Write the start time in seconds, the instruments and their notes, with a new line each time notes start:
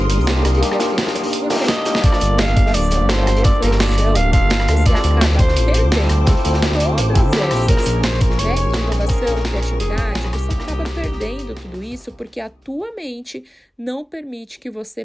Already playing: analog synth bass G1, tine electric piano A#3 D4 D#4 G4, ambient pad A#4 C6 D#6
0.10 closed hi-hat
0.19 analog synth bass C2
0.26 tine electric piano A#3 D4 D#4 G4, snare, closed hi-hat
0.45 analog synth bass C2, cross-stick, closed hi-hat
0.55 closed hi-hat
0.61 tine electric piano A#3 D4 D#4, closed hi-hat
0.65 tine electric piano G4
0.72 cross-stick
0.80 snare, closed hi-hat
0.98 snare, closed hi-hat, open hi-hat
1.06 snare, closed hi-hat
1.16 closed hi-hat
1.23 open hi-hat
1.33 closed hi-hat
1.50 tine electric piano A#3 D4 D#4 G4, snare, closed hi-hat
1.55 snare, closed hi-hat
1.59 snare, closed hi-hat
1.64 snare, closed hi-hat
1.68 alto saxophone D#5, snare, closed hi-hat
1.76 tine electric piano A#3 D4 D#4 G4
1.85 snare, closed hi-hat
1.95 snare
2.02 tine electric piano A#3 D4 F4, ambient pad G4, alto saxophone D5, kick, closed hi-hat
2.06 tine electric piano A4
2.13 cross-stick, snare
2.21 analog synth bass G1, closed hi-hat
2.38 alto saxophone F5, snare, closed hi-hat
2.48 analog synth bass G1, closed hi-hat
2.57 kick, closed hi-hat
2.66 snare
2.74 analog synth bass D1, alto saxophone D5, closed hi-hat
2.91 closed hi-hat
3.01 analog synth bass G1
3.09 tine electric piano A#3 D4 F4 A4, alto saxophone C5, snare, closed hi-hat
3.27 analog synth bass G1, cross-stick, closed hi-hat
3.36 closed hi-hat
3.43 tine electric piano A#3 D4 F4 A4, alto saxophone D5, kick, closed hi-hat
3.63 analog synth bass G1, alto saxophone A#4, closed hi-hat
3.71 snare
3.80 alto saxophone D5, snare, closed hi-hat
3.89 analog synth bass G1, snare
3.98 closed hi-hat
4.15 analog synth bass D1, alto saxophone F5, closed hi-hat
4.31 tine electric piano A#3 D4 F4 A4, alto saxophone F5, kick, closed hi-hat
4.42 analog synth bass G1
4.50 snare, closed hi-hat
4.60 cross-stick
4.68 analog synth bass D2, cross-stick, closed hi-hat
4.84 tine electric piano C4 E4 F4 A4, ambient pad C5 D6, alto saxophone D5, kick, closed hi-hat
4.95 cross-stick, snare
5.04 analog synth bass D2, closed hi-hat
5.21 snare, closed hi-hat
5.30 analog synth bass D2, closed hi-hat
5.39 alto saxophone C5, kick, closed hi-hat
5.48 snare
5.56 analog synth bass A1, closed hi-hat
5.74 closed hi-hat
5.83 analog synth bass D2
5.91 tine electric piano C4 E4 F4 A4, snare, closed hi-hat
6.09 analog synth bass D2, cross-stick, closed hi-hat
6.25 tine electric piano C4 E4 F4 A4, kick, snare, closed hi-hat
6.37 closed hi-hat
6.45 analog synth bass D2, closed hi-hat
6.53 snare
6.62 snare, closed hi-hat
6.71 analog synth bass D2, snare
6.80 closed hi-hat
6.98 analog synth bass A1, closed hi-hat
7.15 tine electric piano C4 E4 F4 A4, kick, closed hi-hat
7.24 analog synth bass D2
7.33 alto saxophone G4, snare, closed hi-hat
7.41 tine electric piano C4 E4 F4 A4, cross-stick
7.51 analog synth bass A#1, cross-stick, closed hi-hat, open hi-hat
7.60 closed hi-hat
7.67 tine electric piano A#3 C#4 G#4, alto saxophone A#4, ambient pad A#4 G#5 C#6, kick, closed hi-hat
7.77 cross-stick, snare
7.86 analog synth bass A#1, closed hi-hat
8.03 alto saxophone C5, snare, closed hi-hat
8.12 analog synth bass A#1, closed hi-hat
8.21 alto saxophone A#4, kick, closed hi-hat
8.30 snare
8.39 analog synth bass F1, alto saxophone C#5, closed hi-hat
8.56 closed hi-hat
8.66 analog synth bass A#1
8.73 tine electric piano C4 C#4 F4 G#4, snare, closed hi-hat
8.92 analog synth bass A#1, cross-stick, closed hi-hat
9.01 closed hi-hat
9.08 tine electric piano C4 C#4 F4 G#4, alto saxophone A#4, kick, closed hi-hat
9.27 analog synth bass A#1, closed hi-hat
9.36 snare
9.45 snare, closed hi-hat
9.54 analog synth bass A#1, snare
9.63 closed hi-hat
9.80 analog synth bass F1, alto saxophone G#4, closed hi-hat
9.97 tine electric piano C4 C#4 F4 G#4, kick, closed hi-hat
10.07 analog synth bass A#1
10.15 snare, closed hi-hat
10.24 cross-stick
10.33 analog synth bass C2, alto saxophone G4, ambient pad C5 A#5 D#6, cross-stick, closed hi-hat
10.49 tine electric piano A#3 D4 D#4 G4, kick, closed hi-hat
10.59 cross-stick, snare
10.68 analog synth bass C2, closed hi-hat
10.85 snare, closed hi-hat
10.95 analog synth bass C2, closed hi-hat
11.04 kick, closed hi-hat
11.12 snare
11.21 analog synth bass G1, closed hi-hat
11.39 closed hi-hat
11.48 analog synth bass C2
11.56 tine electric piano A#3 D4 D#4 G4, snare, closed hi-hat
11.74 analog synth bass C2, cross-stick, snare, closed hi-hat
11.82 snare, closed hi-hat
11.90 tine electric piano A#3 D4 D#4 G4, kick, snare, closed hi-hat
12.00 cross-stick, snare, closed hi-hat
12.09 analog synth bass C2, kick, closed hi-hat
12.18 snare
12.27 snare, closed hi-hat
12.36 analog synth bass C2, snare
12.45 closed hi-hat
12.62 analog synth bass G1, snare, closed hi-hat
12.78 tine electric piano A#3 D4 D#4 G4, kick, closed hi-hat
12.89 analog synth bass C2, snare, closed hi-hat
12.98 snare, closed hi-hat
13.07 cross-stick, closed hi-hat
13.15 analog synth bass C2, cross-stick, snare, closed hi-hat